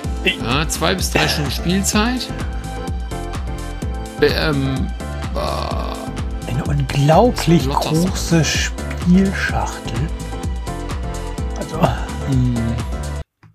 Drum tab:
CC |x---------------|----------------|----------------|----------------|
HH |xxoxxxoxxxoxxxox|xxoxxxoxxxoxxxox|xxoxxxoxxxoxxxox|xxoxxxoxxxoxxxox|
SH |----------------|----------------|----------------|----------------|
CP |----x-x-----x---|----x-------x---|----x-x-----x---|----x-------x---|
SD |----------------|----------------|----------------|----------------|
BD |o---o---o---o---|o---o---o---o---|o---o---o---o---|o---o---o---o---|

CC |----------------|----------------|----------------|
HH |xxoxxxoxxxoxxxox|xxoxxxoxxxoxxxox|xxoxxxoxxxoxxxox|
SH |xxxxxxxxxxxxxxxx|xxxxxxxxxxxxxxxx|xxxxxxxxxxxxxxxx|
CP |----x-x-----x---|----x-------x---|----x-x-----x---|
SD |----o-o--o--o-o-|----o------o-o--|----o-o--oo-o-o-|
BD |o---o---o---o---|o---o---o---o---|o---o---o---o---|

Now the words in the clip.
Ja, zwei bis drei Stunden Spielzeit. Be ähm, Eine unglaublich große Spielschachtel. Also. Mm.